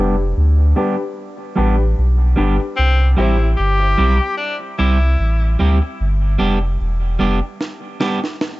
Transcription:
Already playing: F1 G3 B3 D4 G4 B4
0.37 D2
0.75 G3 B3 D4 G4 B4
1.56 A1 G3 B3 D4 G4 B4
1.98 B1
2.36 G1 G3 B3 D4 G4 B4
2.60 muted clean electric guitar stroke
2.76 C2 C4
3.17 A1 G3 C4 E4 G4 C5
3.57 G1 G4
3.98 B1 G3 C4 E4 G4
4.37 D4
4.78 C2 G3 C4 E4 G4
5.20 A1
5.59 D2 G3 C4 E4 G4
5.82 muted clean electric guitar stroke
6.01 G1
6.38 F1 G3 B3 D4 G4
6.81 E1
7.19 F1 G3 B3 D4 G4
7.61 snare
8.00 G3 B3 D4 G4, snare
8.24 snare
8.41 snare

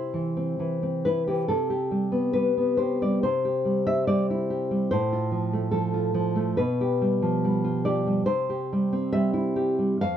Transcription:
Already playing: C3 E4 C5
0.14 E3
0.37 C4
0.60 E3
0.83 C4
1.05 E4 B4
1.27 E3 G4
1.48 C3 A4
1.70 G4
1.91 G3
2.12 B3
2.33 G3 B4
2.57 B3
2.77 G4 C5
3.02 G3 D5
3.23 C3 C5
3.45 G4
3.65 G3
3.87 C4 E5
4.07 G3 D5
4.30 E4
4.50 G4
4.71 G3
4.91 A2 C5
5.13 F4
5.32 F3
5.53 A3
5.71 F3 A4
5.94 F4
6.14 F3
6.36 A3
6.57 B2 B4
6.81 G4
7.01 G3
7.22 F3
7.44 G3
7.64 F4
7.85 G4 D5
8.07 G3
8.26 C3 C5
8.49 G4
8.73 G3
8.93 C4
9.13 G3 E5
9.33 E4
9.56 G4
9.79 G3
10.01 F2 F5

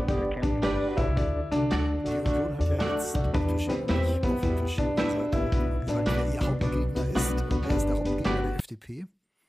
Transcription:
Already playing: B3
0.07 G1 D3 B3 D4 G4 B4 D5, kick, closed hi-hat
0.42 A1 D4 G4 B4 D5, kick, closed hi-hat
0.62 G1 G3 D4 G4 B4 D5, snare, closed hi-hat
0.87 F#4
0.96 B1 D4 E4 G4 B4 D5, kick, closed hi-hat
1.07 C2
1.15 D2 D3 D4 F#4 A4 D5, kick, closed hi-hat
1.51 C2 D4 F#4 A4 D5, snare, closed hi-hat
1.71 D2 F#3 D4 F#4 A4 D5, snare, closed hi-hat
2.04 E2 D3 A3 D4 F#4 A4 D5, closed hi-hat
2.24 D2 D3 A3 D4 F#4 A4 D5, kick, closed hi-hat
2.59 E2 D4 F#4 A4 D5, closed hi-hat
2.78 D2 D3 A3 D4 F#4 A4 D5, snare, closed hi-hat
3.14 C2 D4 F#4 A4 D5, kick, closed hi-hat
3.24 D2
3.33 E2 E3 B3 D4 E4 G4 B4, kick, closed hi-hat
3.67 D2 B3 C4 E4 G4 B4, snare, closed hi-hat
3.87 E2 B2 G3 B3 C4 E4 G4 B4 E5, snare, closed hi-hat
4.14 C4
4.22 F#2 B2 G3 B3 E4 G4 B4, kick, closed hi-hat
4.42 E2 B2 G3 B3 E4 G4 B4, kick, closed hi-hat
4.77 F#2 B3 D4 E4 G4 B4, kick, closed hi-hat
4.97 E2 B2 G3 B3 D4 E4 G4 B4 E5, snare, closed hi-hat
5.32 G1 B3 E4 G4 B4, kick, closed hi-hat
5.42 A1
5.52 B1 B2 B3 D4 F#4 B4, kick, closed hi-hat
5.86 A1 B3 D4 F#4 B4, snare, closed hi-hat
6.06 B1 B2 F#3 B3 D4 F#4 B4 D5, snare, closed hi-hat
6.40 C2 B2 F#3 B3 D4 F#4 B4, kick, closed hi-hat
6.61 B1 B2 F#3 B3 D4 F#4 B4, kick, closed hi-hat
6.95 C2 B3 D4 F#4 B4, closed hi-hat
7.15 B1 D3 B3 D4 F#4 B4 D5, snare, closed hi-hat
7.50 D2 B3 D4 F#4 B4, kick, closed hi-hat
7.61 C#4, snare
7.69 G1 G2 B3 D4 G4 B4, kick, closed hi-hat
8.05 F#1 B3 D4 G4 B4, closed hi-hat
8.23 G1 B2 G3 B3 D4 F#4 G4 B4 D5, snare, closed hi-hat

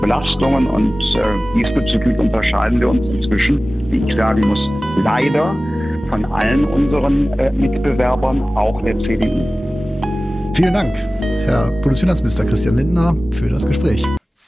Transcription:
Already playing: F#3 B3 D#4 E4 G#4 B4
0.02 F#1
0.38 F#3 B3 D#4 E4
0.42 G#4 A#4
1.15 A#4
1.22 F#1 B4
1.59 G#1 G#3 B3 D#4 F#4 A#4
1.64 D#5
2.42 A#1
2.79 G#3 A#3 D#4 F#4 A#4
2.87 B3
3.99 C#2 G#3 B3 D#4 F4 A4
4.10 B4
4.43 B4
4.82 D#2 B4
5.20 G#3 B3 D#4 F4 A#4
6.02 F1
6.39 F#1 G#3 C#4 F4 F#4 A4 C#5
6.49 A#4
7.22 G#1
7.60 G#3 C#4 F#4 A#4 F5
8.02 F#5
8.42 G#5
8.80 E1 G3 D#4 E4 F#4 B4
8.86 G#3
9.22 D#5
9.62 F#1
10.01 G#3 D#4 E4 F#4 G#5
10.05 G#4
10.63 F#5
10.82 F#1 E5
11.19 G#1 G#3 B3 D#4 F#4 A4 D#5
11.30 A#4
12.02 A#1
12.39 G#3 B3 D#4 F#4 G#4
13.59 C#2 G#3 B3 D#4 F4 B4
14.04 B4

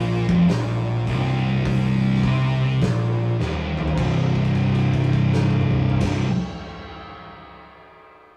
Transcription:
Already playing: A#1 A#2
0.28 F1 F2, kick
0.49 A#1 A#2, snare, open hi-hat
1.07 C1 C2, kick, open hi-hat
1.65 kick, open hi-hat
2.15 snare
2.23 C2 C3, kick, open hi-hat
2.81 A#1 A#2, kick, snare, open hi-hat
3.40 D#1 D#2, snare
3.77 mid tom
3.88 floor tom
3.97 C1 C2 G2 C3, kick, crash
4.35 kick, crash
4.45 crash
4.55 kick, crash
4.75 crash
4.94 kick, crash
5.04 crash
5.13 kick, crash
5.34 snare
5.50 high tom
5.61 mid tom
5.71 mid tom
5.90 floor tom
6.00 C1 C2 G2 C3, kick, snare, crash

